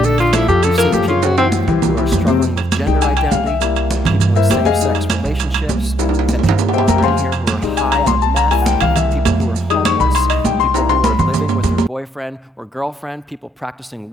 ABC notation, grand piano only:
X:1
M:4/4
L:1/16
Q:1/4=202
K:Bbdor
V:1 name="Grand piano"
[=D,=D=d]4 [F,F=A]2 [F,FA]4 [F,FA]4 [_D,_D_d]2- | [D,Dd]2 [=E,=E_G]4 [E,E=G]4 [E,EG]4 [C,Cc]2 | [K:Fm] z6 g2 a2 g2 f2 =e2- | =e4 z6 [=EBce]2 [Gceg]2 [A_efa]2- |
[Aefa]2 z12 z2 | z8 z2 [Gc=e_g=g]2 [Begb]2 [cfac']2- | [cfac']2 z6 a2 b2 c'2 =a2 | b2 a2 [_g=g]2 f2 =e6 z2 |
z2 e'2 d'2 =b2 c'2 e2 g2 c'2 | b2 c'2 =b2 c'8- c' z |]
V:2 name="Grand piano"
z16 | z16 | [K:Fm] z6 [G,A,E]2 z8 | [G,B,=E]16 |
[G,A,E]2 z12 z2 | [G,B,=E]16 | z6 [G,A,E]6 z4 | z2 [G,B,=E]12- [G,B,E]2 |
z2 [G,A,E]12- [G,A,E]2 | [G,B,=E]2 z12 z2 |]